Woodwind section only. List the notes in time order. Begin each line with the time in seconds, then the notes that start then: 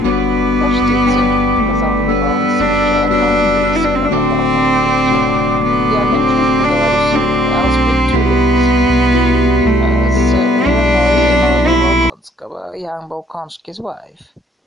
0.05 B4 D5 B5 D6
2.09 E6
4.11 A4 C6 D6
8.13 G3 E5 B5